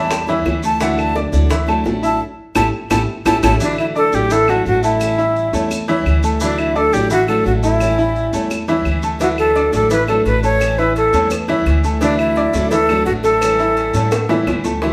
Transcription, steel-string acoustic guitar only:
0.10 muted steel-string acoustic guitar stroke
0.27 G3 C#4 E4
0.45 E3 G3 C#4 E4
0.80 D3 F#3 A3 D4 E4
1.32 F#3 A3 D4 E4
1.50 muted steel-string acoustic guitar stroke
1.67 F#3 A3 D4 E4
1.84 F#3 A3 D4 E4
2.55 A3 C#4 E4
2.90 A3 C#4 E4
3.25 A3 C#4 E4
3.44 A3 C#4 E4
3.61 D3 F#3 A3 D4 E4
4.13 F#3 A3 D4 E4
4.31 muted steel-string acoustic guitar stroke
4.49 F#3 A3 D4 E4
4.66 F#3 A3 D4 E4
5.01 E3 G3 C#4 E4
5.53 G3 C#4 E4
5.70 muted steel-string acoustic guitar stroke
5.88 G3 C#4 E4
6.06 E3 G3 C#4 E4
6.41 D3 F#3 A3 D4 E4
6.92 F#3 A3 D4 E4
7.11 muted steel-string acoustic guitar stroke
7.28 F#3 A3 D4 E4
7.44 F#3 A3 D4 E4
7.80 E3 G3 C#4 E4
8.33 G3 C#4 E4
8.51 muted steel-string acoustic guitar stroke
8.68 G3 C#4 E4
8.85 E3 G3 C#4 E4
9.19 D3 F#3 A3 D4 E4
9.72 F#3 A3 D4 E4
9.90 muted steel-string acoustic guitar stroke
10.07 F#3 A3 D4 E4
10.25 F#3 A3 D4 E4
10.60 E3 G3 C#4 E4
11.13 G3 C#4 E4
11.30 muted steel-string acoustic guitar stroke
11.48 G3 C#4 E4
11.66 E3 G3 C#4 E4
12.01 D3 F#3 A3 D4 E4
12.53 F#3 A3 D4 E4
12.71 muted steel-string acoustic guitar stroke
12.89 F#3 A3 D4 E4
13.07 F#3 A3 D4 E4
13.41 E3 G3 C#4 E4
13.94 G3 C#4 E4
14.12 muted steel-string acoustic guitar stroke
14.29 G3 C#4 E4
14.47 E3 G3 C#4 E4
14.82 D3 F#3 A3 D4 E4

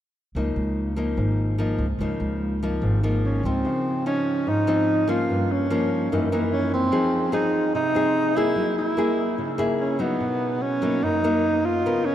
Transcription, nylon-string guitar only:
0.35 C#3 F3 A#3 D#4
0.96 F3 A#3 D#4
1.18 G#2
1.58 F3 A#3 D#4
2.00 C#3 F3 A#3 D#4
2.63 F3 A#3 D#4
2.83 G#2
3.03 F3 A#3 D#4
3.45 F3 C4 D#4
3.65 C#3
4.06 F3 D#4
4.47 G#2
4.67 F3 C4 D#4
5.08 F3 A#3 C#4
5.30 G2
5.70 F3 A#3 C#4
6.12 F#2 E3 A#3 D#4
6.32 E3 A#3 D#4
6.91 F3 C4 D#4 G#4
7.32 C4 D#4 G#4
7.74 C3
7.95 C4 D#4 G#4
8.36 A#3 E4 G#4
8.56 F#3
8.97 A#3 E4 G#4
9.38 C#3
9.58 A#3 E4 G#4
9.99 F#3 D#4
10.20 B2
10.82 F#3 A#3 D#4
11.03 F#2
11.24 F#3 A#3 D#4
11.86 C#3 B3 F4 A#4

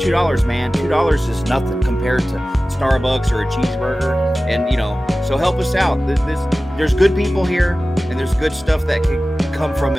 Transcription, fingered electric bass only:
0.03 F#1
1.11 A#1
1.82 A#1
2.55 F#1
2.91 G#1
4.00 D#2
4.71 B1
5.08 G#1
5.45 B1
5.80 C#2
6.89 C#2
7.60 E2
8.33 C#2
8.68 D#2
9.76 C#2

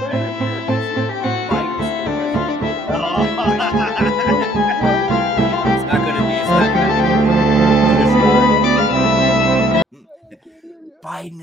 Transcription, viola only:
0.12 C4
0.40 C4
0.68 C4
0.96 C4
1.23 C4
1.51 A3
1.79 A3
2.06 A3
2.34 A3
2.61 A3
2.89 A3
3.16 G#3
3.44 G#3
3.73 G#3
4.00 G#3
4.28 G#3
4.55 G#3
4.83 A3
5.10 A3
5.38 A3
5.65 A3
5.92 A3
6.19 A3
6.47 F3
6.61 A3
6.74 F3
6.88 A3
7.01 F3
7.15 A3
7.28 F3
7.42 A3
7.56 F3
7.69 A3
7.82 F3
7.96 A3
8.09 B3
8.22 G#3
8.35 B3
8.49 G#3
8.63 B3
8.77 G#3
8.91 C4
9.05 A3
9.18 C4
9.32 A3
9.45 C4
9.59 A3
9.73 F3

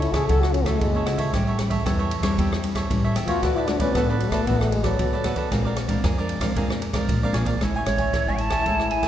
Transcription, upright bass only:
Already playing: C#2
0.12 C#2
0.29 C#2
0.81 F#1
1.07 C#2
1.33 A1
1.86 E2
2.21 E2
2.38 E2
2.91 A1
3.16 E2
3.43 D2
3.95 A1
4.30 A1
4.47 A1
4.99 D2
5.24 D2
5.52 A#1
6.04 F2
6.39 F2
6.56 F2
7.09 A#1
7.33 A#1
7.61 A1
7.86 A1
8.14 A1
8.27 A1
8.66 A1

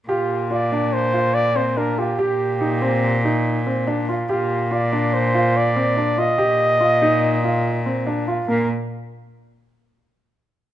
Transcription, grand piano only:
0.09 G4
0.51 F4
0.72 D4
1.13 F4
1.55 C4
1.77 D4
1.98 F4
2.19 G4
2.61 D#4
2.82 C4
3.25 D#4
3.67 C4
3.87 D4
4.09 F4
4.29 G4
4.71 F4
4.93 D4
5.34 F4
5.76 C4
5.97 D4
6.18 F4
6.38 G4
6.80 F4
7.02 D#4
7.44 F4
7.86 C4
8.07 D4
8.28 F4
8.48 A#3

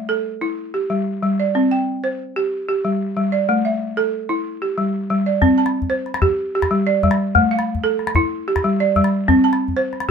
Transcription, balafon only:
Already playing: E5
0.09 A4
0.41 E4
0.74 G4
0.90 G3
1.23 G3
1.40 D5
1.55 C4
1.71 G5
2.04 C5
2.36 G4
2.69 G4
2.85 G3
3.16 G3
3.32 D5
3.49 A3
3.65 E5
3.97 A4
4.29 E4
4.62 G4
4.78 G3
5.10 G3
5.26 D5
5.42 C4
5.58 A5
5.90 C5
6.22 G4
6.55 G4
6.71 G3
6.87 D5
7.03 G3
7.35 A3
7.51 F5
7.84 A4
8.16 E4
8.48 G4
8.64 G3
8.80 D5
8.96 G3
9.28 C4
9.44 A5
9.77 C5

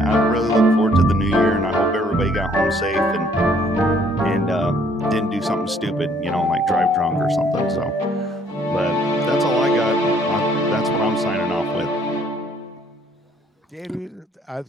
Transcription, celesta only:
0.13 F6
0.93 D6
1.33 G6
1.74 F6
2.13 E6
2.35 G6
2.54 A6
2.96 G6
3.16 C#6
3.37 D6
3.78 G6
3.98 D#6
4.20 F6
4.52 E6
4.62 D6

